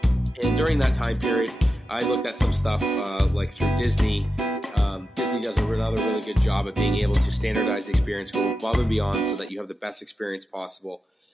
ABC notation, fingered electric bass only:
X:1
M:4/4
L:1/16
Q:"Swing 16ths" 1/4=76
K:Bphr
V:1 name="Fingered electric bass" clef=bass
B,,, z A,,, B,,,3 z6 F,,,2 z2 | E,,, z F,,, G,,,3 z6 A,,,2 z2 | B,,, z A,,, B,,,3 z6 F,,,2 z2 |]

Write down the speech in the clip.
And during that time period, I looked at some stuff uh, like through Disney. Um, Disney does another really good job of being able to standardize the experience, go above and beyond so that you have the best experience possible.